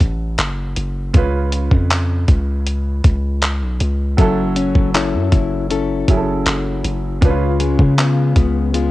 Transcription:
0.00 0.37 A1 medium
0.00 1.10 F#3 medium
0.00 1.11 C#4 medium
0.00 1.11 E4 medium
0.00 1.12 A4 medium
0.00 kick medium
0.00 closed hi-hat medium
0.38 0.75 F#1 loud
0.38 clap medium
0.38 closed hi-hat medium
0.76 1.13 F#1 loud
0.76 closed hi-hat medium
1.14 1.69 C#2 loud
1.14 4.14 C#3 medium
1.14 4.15 C#4 medium
1.14 4.15 F4 medium
1.14 kick loud
1.14 closed hi-hat medium
1.18 4.16 B4 medium
1.52 closed hi-hat medium
1.71 2.26 F2 loud
1.71 kick medium
1.90 clap loud
1.90 closed hi-hat medium
2.28 3.01 C#2 loud
2.28 kick loud
2.28 closed hi-hat medium
2.67 closed hi-hat medium
3.04 3.63 C#2 loud
3.04 kick loud
3.04 closed hi-hat medium
3.42 clap loud
3.42 closed hi-hat medium
3.62 3.80 B1 loud
3.80 4.17 C#2 loud
3.80 closed hi-hat medium
4.17 4.73 F#1 loud
4.17 6.04 F#3 medium
4.17 7.22 F#3 medium
4.17 6.04 C#4 medium
4.17 6.05 E4 medium
4.17 4.94 A4 medium
4.17 kick loud
4.17 closed hi-hat medium
4.21 6.06 A4 medium
4.56 4.94 C#4 medium
4.56 closed hi-hat medium
4.75 5.15 F#1 loud
4.75 kick medium
4.94 5.70 C#4 medium
4.94 5.31 E4 medium
4.94 5.70 A4 medium
4.94 clap loud
4.94 closed hi-hat medium
5.14 5.32 F#2 loud
5.32 6.05 F#1 loud
5.32 5.69 E4 medium
5.32 kick loud
5.32 closed hi-hat medium
5.70 7.98 C#4 medium
5.70 7.22 E4 medium
5.70 7.30 A4 medium
5.70 closed hi-hat medium
6.08 6.45 F#1 loud
6.08 7.22 F#3 medium
6.08 7.21 C#4 medium
6.08 7.23 E4 medium
6.08 6.16 G#4 soft
6.08 kick medium
6.08 closed hi-hat medium
6.17 7.26 A4 medium
6.46 6.83 F#1 loud
6.46 clap medium
6.46 closed hi-hat medium
6.84 7.21 F#1 loud
6.84 closed hi-hat medium
7.21 7.77 C#2 loud
7.21 8.90 C#3 medium
7.21 8.90 C#4 medium
7.21 7.29 D4 soft
7.21 7.98 F4 medium
7.21 8.90 B4 medium
7.21 kick loud
7.21 closed hi-hat medium
7.30 8.90 F4 medium
7.60 7.97 G#3 medium
7.60 closed hi-hat medium
7.79 8.34 C#3 medium
7.79 kick medium
7.98 8.73 G#3 medium
7.98 8.35 B3 medium
7.98 8.74 F4 medium
7.98 clap loud
7.98 closed hi-hat medium
8.36 8.90 C#2 loud
8.36 8.73 B3 medium
8.36 kick medium
8.36 closed hi-hat medium
8.74 8.90 G#3 medium
8.74 8.90 B3 medium
8.74 8.90 F4 medium
8.74 closed hi-hat medium

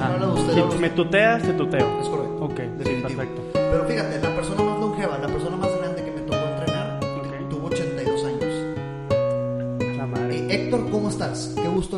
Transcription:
0.00 0.67 B2 medium
0.00 0.35 C#3 medium
0.00 2.13 F#3 medium
0.00 0.67 D#4 soft
0.00 0.72 F#4 medium
0.36 0.70 D#3 medium
0.36 0.53 G#4 medium
0.53 0.71 A4 medium
0.71 3.50 E3 medium
0.71 1.78 B4 medium
1.43 2.49 F#4 medium
1.80 2.85 G#4 medium
2.50 3.21 F#4 soft
2.85 3.54 B4 medium
3.21 4.62 F#4 soft
3.55 6.29 D#3 medium
3.55 4.23 C#5 medium
4.23 4.58 B4 medium
4.59 5.63 G#4 medium
5.28 5.98 F#4 medium
5.63 6.31 C#5 medium
5.99 6.34 D#4 soft
6.32 8.41 C#3 medium
6.32 6.66 D#5 loud
6.67 7.01 D#5 loud
7.02 8.41 C#5 loud
7.71 8.06 B4 medium
8.06 8.41 A4 medium
8.41 8.76 D#3 medium
8.41 9.11 B4 medium
8.76 9.11 C#3 medium
9.10 11.77 B2 medium
9.10 9.80 C#5 medium
9.80 10.87 B4 medium
10.15 11.77 F#4 medium
10.52 10.86 D#4 soft
10.87 11.21 D#4 soft
11.23 11.77 D#4 soft
11.57 11.77 G#4 medium

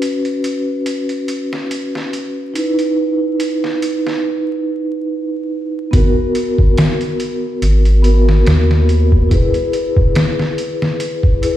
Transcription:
0.00 2.50 C#4 medium
0.00 2.51 F#4 medium
0.00 2.52 B4 medium
0.00 closed hi-hat medium
0.25 closed hi-hat soft
0.44 closed hi-hat medium
0.86 closed hi-hat medium
1.09 closed hi-hat soft
1.28 closed hi-hat medium
1.53 snare soft
1.71 closed hi-hat medium
1.95 snare soft
2.13 closed hi-hat medium
2.54 5.88 D#4 medium
2.54 5.89 E4 medium
2.54 closed hi-hat medium
2.58 5.90 B4 medium
2.79 closed hi-hat soft
3.40 closed hi-hat medium
3.64 snare soft
3.82 closed hi-hat medium
4.07 snare soft
5.91 6.14 G#1 loud
5.91 7.99 B3 medium
5.91 8.00 F#4 medium
5.91 8.01 A#4 medium
5.91 kick loud
5.91 closed hi-hat medium
6.35 closed hi-hat medium
6.58 6.75 G#1 loud
6.58 kick medium
6.78 snare loud
6.78 closed hi-hat medium
7.01 closed hi-hat soft
7.20 closed hi-hat medium
7.62 8.43 G#1 medium
7.62 closed hi-hat medium
7.85 closed hi-hat soft
8.03 8.19 B3 medium
8.03 8.20 F#4 medium
8.03 8.21 A#4 loud
8.03 closed hi-hat medium
8.29 snare soft
8.46 9.28 D#2 medium
8.46 snare loud
8.46 closed hi-hat medium
8.71 snare soft
8.89 closed hi-hat medium
9.12 kick medium
9.29 9.52 E1 medium
9.29 11.37 E4 medium
9.29 11.38 G#4 medium
9.29 kick loud
9.29 closed hi-hat medium
9.34 11.39 B4 loud
9.54 closed hi-hat soft
9.73 closed hi-hat medium
9.96 10.14 E1 medium
9.96 kick loud
10.15 snare loud
10.15 closed hi-hat medium
10.39 snare soft
10.58 closed hi-hat medium
10.82 snare soft
11.00 closed hi-hat medium
11.23 kick loud
11.42 11.57 E4 medium
11.42 11.57 G#4 medium
11.42 11.57 B4 loud
11.42 closed hi-hat medium

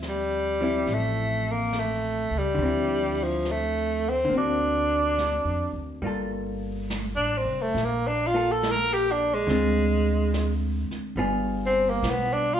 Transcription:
0.00 0.83 D2 medium
0.00 0.59 F3 soft
0.00 0.60 C4 soft
0.00 0.62 E4 soft
0.00 snare soft
0.00 hi-hat pedal soft
0.09 0.95 G3 medium
0.61 2.57 F3 soft
0.61 2.59 C4 soft
0.61 2.60 E4 soft
0.86 2.27 A1 medium
0.86 brush sweep soft
0.86 snare soft
0.94 1.52 A3 medium
1.51 1.80 A#3 medium
1.73 snare soft
1.73 hi-hat pedal soft
1.79 2.39 A3 medium
2.31 2.56 C#2 medium
2.38 3.25 G3 medium
2.54 4.26 D2 medium
2.54 4.24 D3 soft
2.59 4.29 F3 soft
2.59 4.32 C4 soft
2.59 brush sweep soft
2.65 4.34 E4 soft
3.23 3.53 F3 medium
3.45 snare soft
3.45 hi-hat pedal soft
3.51 4.10 A3 medium
4.09 4.33 C4 medium
4.25 6.01 D3 soft
4.29 5.42 D2 medium
4.29 6.02 A#3 soft
4.29 brush sweep soft
4.34 6.03 C4 soft
4.34 6.05 F#4 soft
4.38 5.76 D4 medium
5.18 snare soft
5.18 hi-hat pedal soft
5.45 5.72 F2 soft
5.73 6.01 D2 medium
6.02 7.14 G1 medium
6.02 9.47 G3 soft
6.02 8.33 A#3 soft
6.02 8.34 F4 soft
6.02 brush sweep soft
6.07 8.35 A4 soft
6.90 snare soft
6.90 hi-hat pedal soft
7.16 7.44 A1 medium
7.16 7.39 D4 medium
7.38 7.64 C4 medium
7.45 7.73 F1 medium
7.62 7.86 A3 medium
7.74 9.43 A#1 medium
7.74 brush sweep soft
7.74 snare soft
7.84 8.09 A#3 medium
8.07 8.28 D4 medium
8.27 8.53 F4 medium
8.34 9.47 A#3 soft
8.34 9.48 F4 soft
8.34 9.48 A4 soft
8.51 8.73 A4 medium
8.63 snare soft
8.63 hi-hat pedal medium
8.72 8.95 A#4 medium
8.94 9.13 G4 medium
9.11 9.36 D4 medium
9.34 10.62 G#3 medium
9.47 10.87 D2 medium
9.47 11.18 D3 soft
9.47 11.17 G#3 soft
9.47 11.18 C4 soft
9.47 brush sweep soft
9.47 snare soft
9.51 11.17 F4 soft
10.34 snare soft
10.34 hi-hat pedal medium
10.90 muted upright bass stroke soft
10.90 snare soft
11.16 11.98 G1 medium
11.16 12.60 G3 soft
11.16 12.60 B3 soft
11.16 12.60 F4 medium
11.16 12.60 G#4 medium
11.16 brush sweep soft
11.66 11.91 C4 medium
11.90 12.11 A#3 medium
12.02 12.60 B1 medium
12.02 snare soft
12.02 hi-hat pedal medium
12.10 12.35 B3 medium
12.33 12.55 D4 medium
12.54 12.60 F4 medium

